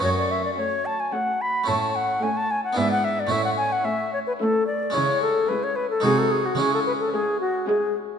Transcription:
<<
  \new Staff \with { instrumentName = "Flute" } { \time 3/4 \key fis \minor \tempo 4 = 110 cis''16 d''16 e''16 d''16 cis''8 a''16 gis''16 fis''8 b''8 | a''8 fis''8 gis''16 a''16 gis''16 fis''16 e''16 fis''16 e''16 d''16 | e''16 fis''16 gis''16 fis''16 e''8 cis''16 b'16 a'8 d''8 | cis''8 a'8 b'16 cis''16 b'16 a'16 gis'16 a'16 gis'16 fis'16 |
gis'16 a'16 b'16 a'16 gis'8 fis'8 gis'8 r8 | }
  \new Staff \with { instrumentName = "Violin section" } { \time 3/4 \key fis \minor r4 fis'4 fis'4 | r4 e'4 e'4 | r4 e'4 e'4 | r4 e'4 fis'4 |
r4 e'4 e'4 | }
  \new Staff \with { instrumentName = "Violin section" } { \time 3/4 \key fis \minor r4 cis'4 cis'4 | r4 cis'4 d'4 | r4 cis'4 cis'4 | r4 cis'4 dis'4 |
r4 cis'4 cis'4 | }
  \new Staff \with { instrumentName = "Harpsichord" } { \time 3/4 \key fis \minor <a cis' fis'>2. | <a cis' e'>2 <b d' e'>4 | <a cis' e'>2. | <gis cis' e'>2 <gis dis' fis'>4 |
<gis cis' e'>2. | }
  \new Staff \with { instrumentName = "Harpsichord" } { \clef bass \time 3/4 \key fis \minor fis,4 r2 | a,4 r4 gis,4 | a,4 r2 | cis4 r4 bis,4 |
cis4 r2 | }
  \new Staff \with { instrumentName = "Viola section" } { \time 3/4 \key fis \minor r4 a4 a4 | r4 a4 b4 | r4 a4 a4 | r4 gis4 gis4 |
r4 gis4 gis4 | }
  \new Staff \with { instrumentName = "Cello section" } { \clef bass \time 3/4 \key fis \minor fis,4 r2 | a,4 r4 gis,4 | a,4 r2 | cis4 r4 bis,4 |
cis4 r2 | }
>>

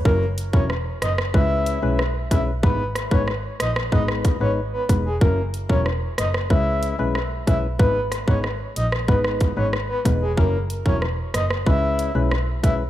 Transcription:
<<
  \new Staff \with { instrumentName = "Soft synth lead" } { \time 4/4 \key gis \minor \tempo 4 = 93 ais'8 r16 cis''16 r8 dis''16 r16 e''8. r8. e''16 r16 | b'8 r16 cis''16 r8 dis''16 r16 dis''16 r8 cis''16 r16 b'16 r16 gis'16 | ais'8 r16 cis''16 r8 dis''16 r16 e''8. r8. e''16 r16 | b'8 r16 cis''16 r8 dis''16 r16 b'16 r8 cis''16 r16 b'16 r16 gis'16 |
ais'8 r16 cis''16 r8 dis''16 r16 e''8. r8. e''16 r16 | }
  \new Staff \with { instrumentName = "Synth stab" } { \time 4/4 \key gis \minor <fis cis' e' ais'>16 r8 <fis cis' e' ais'>16 r4 <gis cis' e' b'>8. <gis cis' e' b'>16 r8 <gis cis' e' b'>16 r16 | <gis b dis' b'>16 r8 <gis b dis' b'>16 r4 <gis b dis' b'>8. <gis b dis' b'>16 r8 <gis b dis' b'>16 r16 | <fis cis' e' ais'>16 r8 <fis cis' e' ais'>16 r4 <gis cis' e' b'>8. <gis cis' e' b'>16 r8 <gis cis' e' b'>16 r16 | <gis b dis' b'>16 r8 <gis b dis' b'>16 r4 <gis b dis' b'>8. <gis b dis' b'>16 r8 <gis b dis' b'>16 r16 |
<fis cis' e' ais'>16 r8 <fis cis' e' ais'>16 r4 <gis cis' e' b'>8. <gis cis' e' b'>16 r8 <gis cis' e' b'>16 r16 | }
  \new Staff \with { instrumentName = "Double bass" } { \clef bass \time 4/4 \key gis \minor fis,,8. e,,8 r16 fis,,16 r16 cis,8. b,,8. b,,8 | gis,,8. gis,,8 r16 ais,,16 r16 gis,,8. gis,,16 r8 e,,8 | fis,,8. e,,8 r16 fis,,16 r16 cis,8. b,,8. b,,8 | gis,,8. gis,,8 r16 ais,,16 r16 gis,,8. gis,,16 r8 e,,8 |
fis,,8. e,,8 r16 fis,,16 r16 cis,8. b,,8. b,,8 | }
  \new DrumStaff \with { instrumentName = "Drums" } \drummode { \time 4/4 bd8 hh16 bd16 ss8 <hh ss>16 ss16 bd8 hh8 ss8 <hh bd>8 | bd8 <hh ss>16 bd16 ss8 <hh ss>16 ss16 bd16 ss16 <hh bd>8 r8 <hh bd>8 | bd8 hh16 bd16 ss8 <hh ss>16 ss16 bd8 hh8 ss8 <hh bd>8 | bd8 <hh ss>16 bd16 ss8 hh16 ss16 bd16 ss16 <hh bd>8 ss8 <hh bd>8 |
bd8 hh16 bd16 ss8 <hh ss>16 ss16 bd8 hh8 ss8 <hh bd>8 | }
>>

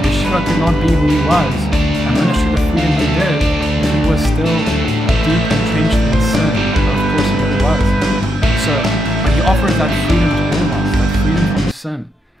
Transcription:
<<
  \new Staff \with { instrumentName = "Lead electric guitar" } { \time 4/4 \key g \mixolydian \tempo 4 = 143 d''8 b'2. r8 | d''4 c''4 d''8 f''8 e''8 d''8~ | d''8 d''4. g'8 a'4 r8 | e''4 e''4 d''8 c''8 d''4 |
b'8 b'2. r8 | \tuplet 3/2 { e''4~ e''16 d''16 } e''4 d''8 c''4 e''8 | d''4 r2. | }
  \new Staff \with { instrumentName = "Overdriven electric guitar" } { \clef bass \time 4/4 \key g \mixolydian <g, d g>2~ <g, d g>8 <g, d g>8 <g, d g>4 | <d a d'>2~ <d a d'>8 <d a d'>8 <d a d'>4 | <d a d'>2~ <d a d'>8 <d a d'>8 <d a d'>4 | <a, e a>2.~ <a, e a>8 <g, d g>8~ |
<g, d g>2.~ <g, d g>8 r8 | <a, e a>2.~ <a, e a>8 <g, d g>8~ | <g, d g>2.~ <g, d g>8 r8 | }
  \new Staff \with { instrumentName = "Fingered electric bass" } { \clef bass \time 4/4 \key g \mixolydian g,,8 g,,8 g,,8 g,,8 d,4 g,,8 d,8 | d,8 d,8 c8 d,8 d,8 d,8 d,8 d8 | d,8 d,8 d,8 d,8 a,4 d,8 a,8 | a,,8 a,,8 a,,8 a,,8 a,,8 a,,8 a,,8 g,,8 |
g,,8 g,,8 g,,8 g,,8 g,,8 g,,8 g,,8 g,,8 | a,,8 a,,8 a,,8 a,,8 a,,8 a,,8 a,,8 g,,8 | g,,8 g,,8 g,,8 g,,8 g,,8 g,,8 g,,8 g,,8 | }
  \new DrumStaff \with { instrumentName = "Drums" } \drummode { \time 4/4 <hh bd>8 hh8 <hh sn>8 <hh bd>8 <hh bd>8 hh8 <hh sn>8 hh8 | <hh bd>8 hh8 <hh sn>8 <hh bd>8 <hh bd>8 hh16 sn16 <hh sn>8 hh8 | <hh bd>8 hh8 <hh sn>8 <hh bd sn>8 <hh bd>8 hh16 sn16 <hh sn>8 hh8 | <cymc bd>8 cymc8 <cymc sn>8 cymc16 sn16 <cymc bd>8 <cymc bd>8 <cymc sn>8 cymc8 |
<cymc bd>8 cymc8 <cymc sn>8 cymc16 sn16 <cymc bd>8 <cymc bd>8 <cymc sn>8 cymc8 | <cymc bd>8 cymc8 <cymc sn>8 cymc16 sn16 <cymc bd>8 <cymc bd>8 <cymc sn>8 cymc8 | <cymc bd>8 cymc8 <cymc sn>8 cymc16 sn16 <cymc bd>8 <cymc bd>8 sn8 sn16 sn16 | }
>>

